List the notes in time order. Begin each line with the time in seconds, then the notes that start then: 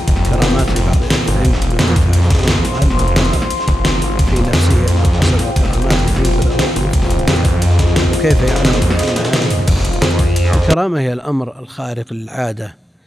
Already playing: F4 C5 G5
0.08 F1, kick, closed hi-hat, ride
0.16 snare
0.25 closed hi-hat, ride
0.33 closed hi-hat
0.42 snare, closed hi-hat, ride
0.51 closed hi-hat
0.59 F1, kick, closed hi-hat, open hi-hat, ride
0.68 snare
0.76 closed hi-hat, ride
0.85 closed hi-hat
0.93 kick, closed hi-hat, ride
1.02 snare
1.10 snare, closed hi-hat, ride
1.19 closed hi-hat
1.28 G1, closed hi-hat, open hi-hat, ride
1.45 F1 C6, kick, closed hi-hat, ride
1.53 snare
1.62 closed hi-hat, ride
1.70 closed hi-hat
1.79 F2, snare, closed hi-hat, ride
1.88 closed hi-hat
1.96 kick, closed hi-hat, open hi-hat, ride
2.13 closed hi-hat, ride
2.22 snare
2.30 kick, snare, closed hi-hat, ride
2.35 snare, closed hi-hat
2.39 snare, closed hi-hat
2.43 snare, closed hi-hat
2.48 snare, closed hi-hat, open hi-hat, ride
2.56 kick
2.65 snare, closed hi-hat, open hi-hat, ride
2.73 snare
2.82 F1, kick, closed hi-hat, ride
2.90 snare
2.99 closed hi-hat, ride
3.08 closed hi-hat
3.16 snare, closed hi-hat, ride
3.25 closed hi-hat
3.33 kick, closed hi-hat, open hi-hat, ride
3.42 snare
3.50 closed hi-hat, ride
3.59 snare
3.68 F1, kick, closed hi-hat, ride
3.85 snare, closed hi-hat, ride
4.02 G#1, closed hi-hat, open hi-hat, ride
4.19 F1 G5, kick, closed hi-hat, ride
4.28 snare
4.36 closed hi-hat, ride
4.45 closed hi-hat
4.53 F2, snare, closed hi-hat, ride
4.62 closed hi-hat
4.70 kick, closed hi-hat, open hi-hat, ride
4.88 closed hi-hat, ride
4.96 snare
5.05 kick, closed hi-hat, ride
5.13 snare
5.22 snare, closed hi-hat, open hi-hat, ride
5.30 kick
5.39 snare, closed hi-hat, open hi-hat, ride
5.48 closed hi-hat
5.56 F1, kick, closed hi-hat, ride
5.65 snare
5.73 closed hi-hat, ride
5.82 closed hi-hat
5.90 snare, closed hi-hat, ride
5.99 closed hi-hat
6.08 F1, kick, closed hi-hat, open hi-hat, ride
6.16 snare
6.25 closed hi-hat, ride
6.33 closed hi-hat
6.42 kick, closed hi-hat, ride
6.50 snare
6.59 snare, closed hi-hat, ride
6.68 closed hi-hat
6.76 G1, closed hi-hat, open hi-hat, ride
6.93 F1 D#5, kick, closed hi-hat, ride
7.02 snare
7.10 closed hi-hat, ride
7.19 closed hi-hat
7.28 F2, snare, closed hi-hat, ride
7.36 closed hi-hat
7.45 kick, closed hi-hat, open hi-hat, ride
7.62 closed hi-hat, ride
7.70 snare
7.79 kick, snare, closed hi-hat, ride
7.88 snare
7.96 snare, closed hi-hat, ride
8.05 kick
8.13 snare, closed hi-hat, open hi-hat, ride
8.22 closed hi-hat
8.30 F1, kick, closed hi-hat, ride
8.39 snare
8.48 snare, closed hi-hat, ride
8.56 snare, closed hi-hat
8.65 snare, closed hi-hat, ride
8.73 snare, closed hi-hat
8.82 F2, kick, closed hi-hat, open hi-hat, ride
8.90 snare
8.99 snare, closed hi-hat, ride
9.03 snare, closed hi-hat
9.08 snare, closed hi-hat
9.16 snare, closed hi-hat, high tom, ride
9.25 snare, closed hi-hat
9.33 snare, closed hi-hat, mid tom, ride
9.42 snare, closed hi-hat, mid tom
9.50 closed hi-hat, mid tom, open hi-hat, ride
9.59 mid tom
9.68 F1 G#5, kick, closed hi-hat, crash, ride
9.76 snare
9.85 closed hi-hat, ride
9.93 closed hi-hat
10.02 F2, snare, closed hi-hat, ride
10.10 closed hi-hat
10.19 kick, closed hi-hat, open hi-hat, ride
10.36 closed hi-hat, ride
10.45 snare
10.53 kick, closed hi-hat, ride
10.62 snare
10.70 snare, closed hi-hat, open hi-hat, ride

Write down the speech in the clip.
كرامات لبعض أهل العلم ممن تعرفون؟ وهل من رأى في نفسه أنه حصل له كرامات يجوز له أن يخبر بها؟ وكيف يعلم بأن هذه كرامة؟ الكرامة هي الأمر الخارق للعادة.